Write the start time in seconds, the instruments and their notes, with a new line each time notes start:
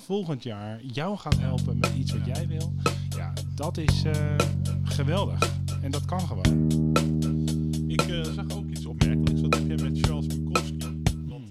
1.32 fingered electric bass F#1, kick, closed hi-hat
1.58 closed hi-hat
1.84 cross-stick, closed hi-hat
2.09 closed hi-hat
2.35 closed hi-hat
2.61 closed hi-hat
2.86 cross-stick, closed hi-hat
3.12 closed hi-hat
3.37 closed hi-hat
3.63 closed hi-hat
3.88 fingered electric bass F#1, kick, closed hi-hat
4.14 closed hi-hat
4.40 cross-stick, closed hi-hat
4.65 closed hi-hat
4.91 closed hi-hat
5.17 closed hi-hat
5.42 cross-stick, closed hi-hat
5.68 closed hi-hat
5.93 closed hi-hat
6.19 closed hi-hat
6.45 fingered electric bass D#2, kick, closed hi-hat
6.71 closed hi-hat
6.96 cross-stick, closed hi-hat
7.22 closed hi-hat
7.48 closed hi-hat
7.73 closed hi-hat
7.99 cross-stick, closed hi-hat
8.24 closed hi-hat
8.50 closed hi-hat
8.76 closed hi-hat
9.01 fingered electric bass D#2, kick, closed hi-hat
9.27 kick, closed hi-hat
9.53 cross-stick, closed hi-hat
9.78 closed hi-hat
10.04 kick, closed hi-hat
10.30 closed hi-hat
10.55 cross-stick, closed hi-hat
10.81 closed hi-hat
11.06 kick, closed hi-hat